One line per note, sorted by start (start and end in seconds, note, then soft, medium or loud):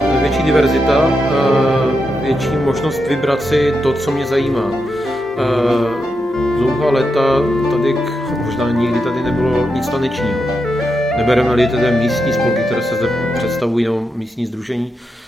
0.00 0.34 B1 medium
0.00 0.35 B1 medium
0.00 0.35 G2 medium
0.00 0.33 B3 medium
0.00 0.34 D4 medium
0.00 0.35 F4 medium
0.00 0.16 G4 medium
0.00 0.33 G4 medium
0.00 0.35 B4 medium
0.00 0.33 D5 medium
0.00 0.33 F5 medium
0.00 0.35 F5 medium
0.00 0.32 G5 medium
0.17 1.20 G4 medium
0.33 2.26 C2 medium
0.33 0.40 C3 soft
0.33 1.37 C3 medium
0.33 2.05 C4 medium
0.33 0.65 C4 medium
0.33 0.65 G4 medium
0.33 2.08 C5 medium
0.33 2.25 E5 medium
0.33 2.22 G5 medium
0.42 0.48 C3 soft
0.49 0.56 C3 soft
0.49 1.54 E4 medium
0.57 0.64 C3 soft
0.65 0.72 C3 soft
0.65 1.35 E4 medium
0.65 1.03 C5 medium
0.86 1.89 E5 medium
0.98 1.05 C3 medium
1.04 1.13 C3 medium
1.04 1.72 C5 medium
1.14 1.21 C3 medium
1.22 1.28 C3 medium
1.22 2.25 G4 medium
1.30 1.36 C3 medium
1.37 1.44 C3 medium
1.37 2.43 C3 medium
1.37 1.73 A4 medium
1.45 1.51 C3 medium
1.52 1.59 C3 medium
1.52 2.43 E4 medium
1.60 1.66 C3 medium
1.67 1.75 C3 medium
1.72 1.83 C3 medium
1.72 2.42 G4 medium
1.72 2.07 C5 medium
1.84 1.91 C3 medium
1.91 1.98 C3 medium
1.91 2.43 E5 medium
2.00 2.07 C3 loud
2.08 2.14 C3 loud
2.08 3.25 C5 medium
2.15 2.22 C3 loud
2.23 2.30 C3 loud
2.23 2.44 G4 medium
2.31 2.38 C3 loud
2.41 2.69 F1 medium
2.41 3.39 F2 medium
2.41 2.70 F2 medium
2.41 2.93 A4 medium
2.58 3.55 C3 soft
2.75 2.84 C4 soft
2.75 3.71 A4 soft
2.75 2.84 F5 soft
2.75 2.83 A5 soft
2.92 3.10 A#4 medium
2.92 3.89 F5 soft
3.09 3.17 C4 soft
3.09 3.43 C5 medium
3.09 3.17 F5 soft
3.09 4.05 A5 soft
3.09 3.17 A5 soft
3.26 4.22 C5 soft
3.41 3.68 F1 medium
3.41 4.40 F2 medium
3.41 3.68 F2 medium
3.41 4.07 A4 medium
3.57 4.41 C3 soft
3.72 3.81 C4 soft
3.72 3.81 F5 soft
3.72 3.80 A5 soft
3.90 4.87 F5 soft
4.06 4.15 C4 soft
4.06 4.40 G4 medium
4.06 4.15 F5 soft
4.06 5.04 A5 soft
4.06 4.16 A5 soft
4.23 5.20 C5 soft
4.38 4.66 A1 medium
4.38 4.66 A2 medium
4.38 5.36 A2 medium
4.38 4.89 F4 medium
4.55 5.52 A3 soft
4.71 4.81 C4 soft
4.71 5.68 A4 soft
4.71 4.79 F5 medium
4.71 4.79 A5 soft
4.88 5.06 A4 medium
4.88 5.85 F5 soft
5.05 5.14 C4 soft
5.05 5.35 G4 medium
5.05 5.13 F5 soft
5.05 6.02 A5 soft
5.05 5.14 A5 soft
5.21 6.18 C5 soft
5.36 5.63 A1 medium
5.36 5.63 A2 medium
5.36 6.35 A2 medium
5.36 5.86 F4 medium
5.53 6.50 A3 soft
5.68 5.77 C4 medium
5.68 6.66 A4 soft
5.68 5.76 F5 soft
5.68 5.78 A5 medium
5.85 6.03 E4 medium
5.85 9.77 F5 soft
6.01 6.10 C4 medium
6.01 6.32 F4 medium
6.01 6.11 F5 medium
6.01 6.10 A5 soft
6.01 7.00 A5 medium
6.19 6.36 C5 soft
6.33 6.61 D2 medium
6.33 7.31 D3 medium
6.33 6.82 F4 medium
6.51 7.46 A3 soft
6.66 6.74 D4 medium
6.66 7.62 A4 soft
6.66 6.75 D5 medium
6.66 6.75 A5 soft
6.82 7.01 G4 medium
6.82 7.16 D5 medium
6.99 7.08 D4 medium
6.99 7.31 A4 medium
6.99 7.09 D5 medium
6.99 7.08 A5 medium
6.99 7.95 A5 medium
7.17 7.78 D5 medium
7.31 7.57 D2 medium
7.31 8.29 D3 medium
7.31 7.97 F4 medium
7.47 10.18 A3 soft
7.63 7.72 D4 medium
7.63 8.58 A4 medium
7.63 7.71 D5 medium
7.63 7.71 A5 medium
7.80 8.11 D5 medium
7.95 8.04 D4 medium
7.95 8.29 E4 medium
7.95 8.04 D5 medium
7.95 8.03 A5 medium
7.95 8.92 A5 medium
8.12 8.75 D5 medium
8.27 8.54 F1 medium
8.27 8.53 F2 medium
8.27 9.23 F3 medium
8.27 8.78 D4 medium
8.43 9.38 F4 medium
8.58 8.67 D4 medium
8.58 9.53 A4 medium
8.58 8.66 D5 medium
8.58 8.68 A5 medium
8.76 8.94 F4 medium
8.76 9.07 D5 medium
8.92 9.01 D4 medium
8.92 9.23 E4 medium
8.92 9.00 D5 medium
8.92 9.85 A5 medium
8.92 9.02 A5 medium
9.09 9.69 D5 medium
9.23 9.49 F1 medium
9.23 9.49 F2 medium
9.23 12.09 F3 medium
9.23 9.71 D4 medium
9.39 12.09 F4 medium
9.54 9.62 D4 medium
9.54 10.18 A4 medium
9.54 9.62 D5 medium
9.54 9.62 A5 medium
9.70 9.88 C4 medium
9.70 10.01 D5 medium
9.86 10.17 D4 medium
9.86 9.95 D4 medium
9.86 9.94 D5 medium
9.86 9.94 A5 medium
10.02 10.95 D5 medium
10.16 10.42 D2 medium
10.16 11.11 D3 medium
10.16 10.66 B4 medium
10.32 11.25 D4 soft
10.47 10.55 D4 medium
10.47 11.42 G4 medium
10.47 10.56 F5 medium
10.47 10.56 G5 medium
10.64 10.82 A4 medium
10.80 10.89 D4 medium
10.80 11.13 D5 medium
10.80 10.89 F5 medium
10.80 10.88 G5 medium
10.80 11.75 G5 medium
10.96 11.91 D5 soft
11.12 11.38 D2 medium
11.12 12.09 D3 medium
11.12 11.45 F5 loud
11.27 12.08 D4 soft
11.42 11.51 D4 medium
11.42 12.38 G4 medium
11.42 11.51 F5 medium
11.42 11.50 G5 medium
11.59 11.66 E5 medium
11.59 12.08 F5 medium
11.75 11.84 D4 medium
11.75 12.10 D5 medium
11.75 11.85 F5 medium
11.75 11.83 G5 medium
11.75 12.71 G5 medium
11.92 12.09 D5 medium
12.07 12.33 E1 medium
12.07 13.02 E2 medium
12.07 12.34 E2 medium
12.07 12.58 C5 medium
12.23 13.17 E3 soft
12.39 12.48 C4 medium
12.39 13.34 G4 medium
12.39 12.47 G5 medium
12.39 12.48 G5 medium
12.56 12.73 D5 medium
12.56 13.50 E5 medium
12.72 12.80 C4 medium
12.72 13.02 C5 medium
12.72 13.62 G5 medium
12.72 12.81 G5 medium
12.88 13.62 C5 soft
13.03 13.29 E1 medium
13.03 13.62 E2 medium
13.03 13.29 E2 medium
13.03 13.36 B4 medium
13.18 13.62 E3 soft
13.34 13.43 C4 medium
13.34 13.62 G4 soft
13.34 13.62 C5 medium
13.34 13.43 G5 medium
13.34 13.44 G5 medium
13.52 13.62 E5 soft